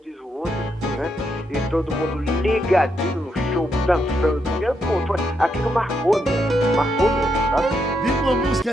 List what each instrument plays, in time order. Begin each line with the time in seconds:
0.45 upright bass A1, steel-string acoustic guitar C#3 E3 G#3 A3 C#4 E4 G#4 A4
0.82 steel-string acoustic guitar C#3 E3 G#3 A3 C#4 E4 G#4 A4
1.04 steel-string acoustic guitar A3 C#4 G#4
1.17 upright bass A1, steel-string acoustic guitar C#3 E3 G#3 A3 C#4 E4 G#4 A4
1.54 upright bass B1, steel-string acoustic guitar C#3 E3 G#3 A3 C#4 E4 G#4 A4
1.90 upright bass C#2, steel-string acoustic guitar C#3 E3 G3 B3 C#4 E4 G4 B4
2.26 steel-string acoustic guitar C#3 E3 G3 B3 C#4 E4 G4 B4
2.48 steel-string acoustic guitar B3 C#4 G4
2.63 upright bass F#2, steel-string acoustic guitar C#3 E3 F#3 A#3 C#4 E4 F#4 A#4
2.98 steel-string acoustic guitar C#3 E3 F#3 A#3 C#4 E4 F#4 A#4
3.35 upright bass B1, steel-string acoustic guitar B2 F#3 A3 D4 F#4 B4
3.72 upright bass B1, steel-string acoustic guitar B2 F#3 A3 D4 F#4 B4
3.94 steel-string acoustic guitar A3 D4 F#4
4.08 upright bass C#2, steel-string acoustic guitar B2 F#3 A3 D4 F#4 B4
4.44 upright bass D2, steel-string acoustic guitar B2 F#3 A3 D4 F#4 B4
4.81 upright bass E2, steel-string acoustic guitar E3 B3 D4 G#4 B4
5.17 steel-string acoustic guitar E3 B3 D4 G#4 B4
5.40 steel-string acoustic guitar B3 D4 G#4
5.53 upright bass B1, steel-string acoustic guitar E3 B3 D4 G#4 B4
5.89 steel-string acoustic guitar E3 B3 D4 G#4 B4
6.13 steel-string acoustic guitar D5
6.26 upright bass A1, steel-string acoustic guitar C#3 E3 A3 C#4 E4 A4 C#5, clarinet C#4
6.50 steel-string acoustic guitar B4
6.61 steel-string acoustic guitar C#3 E3 A3 C#4 E4 A4
6.74 steel-string acoustic guitar A4
6.84 steel-string acoustic guitar A3 C#4 A4
6.98 upright bass E1, steel-string acoustic guitar C#3 E3 A3 C#4 E4 A4 C#5
7.22 steel-string acoustic guitar A4
7.34 steel-string acoustic guitar C#3 E3 A3 C#4 E4 A4
7.57 steel-string acoustic guitar C#5
7.70 upright bass F#1, steel-string acoustic guitar C#3 E3 F#3 A3 C#4 E4 F#4 A4, clarinet E4
8.06 upright bass F#1, steel-string acoustic guitar C#3 E3 F#3 A3 C#4 E4 F#4 A4
8.30 steel-string acoustic guitar A3 C#4 F#4
8.43 upright bass G#1, steel-string acoustic guitar C#3 E3 F#3 A3 C#4 E4 F#4 A4, clarinet F#4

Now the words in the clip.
diz o outro, Foi. né? E todo mundo ligadinho no show, dançando, brincando. Pô, foi, aquilo marcou a minha vida, marcou mesmo, sabe? Diga uma música